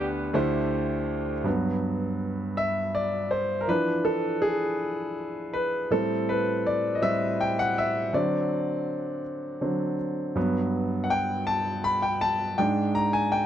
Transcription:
0.00 0.31 D2 medium
0.00 0.31 D3 medium
0.00 0.31 B3 medium
0.00 0.21 D4 medium
0.00 0.31 D4 medium
0.00 0.21 G4 medium
0.00 0.25 B4 medium
0.33 1.42 D2 medium
0.33 1.41 D3 medium
0.33 1.31 A3 medium
0.33 1.32 D4 medium
0.33 1.32 E4 medium
0.33 1.32 G4 medium
0.33 1.32 C5 medium
1.44 2.52 G2 soft
1.44 2.52 F#3 soft
1.44 2.53 B3 soft
2.57 2.95 E5 medium
2.95 3.33 D5 medium
3.31 3.59 C5 medium
3.61 3.68 A#4 medium
3.68 4.75 E3 soft
3.68 4.76 F3 soft
3.68 4.76 D4 medium
3.68 4.07 B4 medium
4.05 4.43 A4 medium
4.42 5.12 G#4 medium
5.53 5.92 B4 medium
5.90 6.40 A2 soft
5.90 6.40 G3 soft
5.90 6.41 C4 medium
5.90 6.29 A4 medium
6.29 6.63 B4 medium
6.66 6.94 D5 medium
6.95 7.02 D#5 medium
7.01 7.35 A2 soft
7.01 7.35 G3 soft
7.01 7.35 C4 soft
7.01 7.37 E5 medium
7.41 7.46 G5 medium
7.59 7.64 F#5 medium
7.78 8.15 E5 medium
8.13 9.20 D3 soft
8.13 9.21 F#3 soft
8.13 9.21 C4 medium
8.13 9.95 D5 medium
9.61 9.95 D3 soft
9.61 9.95 F#3 soft
9.61 9.95 C4 soft
10.35 12.54 G2 soft
10.35 12.54 F#3 soft
10.35 12.54 B3 medium
11.04 11.10 F#5 medium
11.10 11.48 G5 medium
11.47 11.81 A5 medium
11.84 12.03 B5 medium
12.02 12.22 G5 medium
12.21 12.56 A5 medium
12.58 13.08 G#2 medium
12.58 13.08 G#3 soft
12.58 13.08 D4 medium
12.58 12.92 G5 medium
12.95 13.12 A#5 medium
13.13 13.18 G#5 medium
13.32 13.46 G5 medium

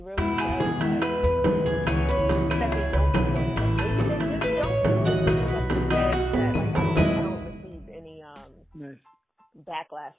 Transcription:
0.17 0.48 E2 medium
0.17 0.80 B2 medium
0.17 0.80 G#3 medium
0.17 0.80 B3 medium
0.17 0.59 E4 medium
0.17 0.79 E4 medium
0.17 high bongo medium
0.17 high conga soft
0.17 high timbale medium
0.38 0.79 G#4 medium
0.38 high bongo soft
0.38 high conga soft
0.38 high timbale loud
0.38 claves medium
0.49 1.20 E2 medium
0.60 0.80 G#4 medium
0.60 high bongo medium
0.60 high conga medium
0.60 low timbale medium
0.79 1.00 D#3 medium
0.79 1.01 G#3 medium
0.79 1.00 B3 medium
0.79 1.01 E4 medium
0.79 1.22 E5 medium
0.79 high bongo soft
0.79 high conga soft
0.79 high timbale medium
1.01 1.83 B4 medium
1.01 muted steel-string acoustic guitar stroke medium
1.01 high bongo medium
1.01 high conga soft
1.01 high timbale medium
1.01 claves medium
1.23 1.44 E2 medium
1.23 1.65 B4 medium
1.23 high bongo soft
1.23 high conga soft
1.44 1.85 D#2 medium
1.44 1.86 G#3 soft
1.44 1.86 B3 soft
1.44 1.87 E4 medium
1.44 high bongo soft
1.44 low bongo medium
1.44 high conga medium
1.44 high timbale medium
1.44 low timbale medium
1.66 2.07 G#4 medium
1.66 high conga medium
1.86 2.17 C#2 medium
1.86 2.49 C#3 medium
1.86 2.51 E3 medium
1.86 2.50 B3 medium
1.86 2.50 C#4 medium
1.86 2.50 E4 medium
1.86 2.09 C#5 loud
1.86 high bongo medium
1.86 high conga soft
1.86 high timbale medium
1.86 claves medium
2.09 2.50 B4 medium
2.09 3.33 C#5 medium
2.09 high bongo soft
2.09 high conga soft
2.18 2.89 C#2 medium
2.29 high bongo medium
2.29 high conga medium
2.29 high timbale medium
2.29 low timbale medium
2.50 2.71 E3 medium
2.50 2.71 B3 medium
2.50 2.71 C#4 medium
2.50 2.71 E4 medium
2.50 high bongo soft
2.50 high conga soft
2.50 high timbale medium
2.50 claves medium
2.72 2.93 G#4 medium
2.72 muted steel-string acoustic guitar stroke medium
2.72 high bongo medium
2.72 high conga soft
2.93 3.13 C#2 medium
2.93 3.35 B4 medium
2.93 high bongo soft
2.93 high conga soft
2.93 high timbale medium
3.14 3.55 B1 medium
3.14 3.55 E3 medium
3.14 3.56 B3 medium
3.14 3.56 C#4 medium
3.14 3.57 E4 medium
3.14 high bongo soft
3.14 low bongo medium
3.14 high conga medium
3.14 high timbale medium
3.14 low timbale medium
3.14 claves medium
3.36 3.55 E4 medium
3.36 high conga medium
3.56 3.87 A1 medium
3.56 4.20 E3 medium
3.56 4.20 A3 medium
3.56 4.20 C#4 medium
3.56 3.98 E4 medium
3.56 4.19 E4 medium
3.56 high bongo medium
3.56 high conga soft
3.56 high timbale medium
3.78 4.18 A4 medium
3.78 high bongo soft
3.78 high conga soft
3.78 high timbale medium
3.78 claves medium
3.88 4.59 A1 medium
3.99 4.20 A4 medium
3.99 high bongo medium
3.99 high conga loud
3.99 low timbale medium
4.20 4.41 A3 medium
4.20 4.41 C#4 medium
4.20 4.41 E4 medium
4.20 4.62 E5 medium
4.20 high bongo soft
4.20 high conga soft
4.20 high timbale medium
4.41 4.57 B4 medium
4.41 muted steel-string acoustic guitar stroke medium
4.41 high bongo medium
4.41 high conga soft
4.41 high timbale medium
4.41 claves medium
4.57 4.63 D#5 medium
4.62 4.82 A1 medium
4.62 5.04 C#5 medium
4.62 5.06 C#5 medium
4.62 high bongo soft
4.62 high conga soft
4.83 5.24 A1 medium
4.83 5.26 E3 soft
4.83 5.26 A3 soft
4.83 5.27 C#4 medium
4.83 5.27 E4 medium
4.83 high bongo soft
4.83 low bongo medium
4.83 high conga medium
4.83 high timbale medium
4.83 low timbale medium
5.05 5.47 F#4 medium
5.05 6.51 D#5 loud
5.05 high conga medium
5.26 5.57 B1 medium
5.26 5.90 B2 medium
5.26 5.90 F#3 medium
5.26 5.90 B3 medium
5.26 5.90 D#4 medium
5.26 5.89 F#4 medium
5.26 high bongo medium
5.26 high conga soft
5.26 high timbale medium
5.26 claves medium
5.48 5.89 B4 medium
5.48 high bongo soft
5.48 high conga soft
5.58 6.29 B1 medium
5.70 high bongo medium
5.70 high conga medium
5.70 high timbale medium
5.70 low timbale medium
5.90 6.10 F#3 soft
5.90 6.10 B3 medium
5.90 6.11 D#4 medium
5.90 6.10 D#4 medium
5.90 6.11 F#4 medium
5.90 high bongo soft
5.90 high conga soft
5.90 high timbale medium
5.90 claves medium
6.11 6.33 F#4 medium
6.11 muted steel-string acoustic guitar stroke medium
6.11 high bongo medium
6.11 high conga soft
6.33 6.53 A2 medium
6.33 6.75 B4 medium
6.33 high bongo soft
6.33 high conga soft
6.33 high timbale medium
6.54 6.74 G#2 medium
6.54 6.96 F#3 soft
6.54 6.96 B3 medium
6.54 6.97 D#4 soft
6.54 6.97 F#4 medium
6.54 high bongo soft
6.54 low bongo medium
6.54 high conga medium
6.54 claves medium
6.75 6.95 F#2 medium
6.75 6.96 E4 medium
6.75 high conga medium
6.75 low timbale medium
6.96 7.14 E2 medium
6.96 7.17 E2 medium
6.96 7.14 B2 medium
6.96 7.14 D#3 medium
6.96 7.15 G#3 medium
6.96 7.15 B3 medium
6.96 7.17 E4 medium
6.96 7.15 E4 medium
6.96 7.17 B4 medium
6.96 7.17 D#5 medium
6.96 7.16 E5 medium
6.96 low bongo medium
6.96 low conga loud
6.96 low timbale medium
6.96 claves loud

